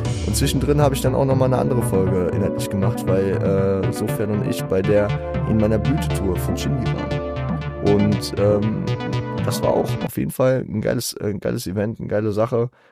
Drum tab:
CC |x---------------|----------------|----------------|----------------|
T2 |----------o----o|-----------o----|----------o----o|-----------o---o|

CC |----------------|
T2 |----------o----o|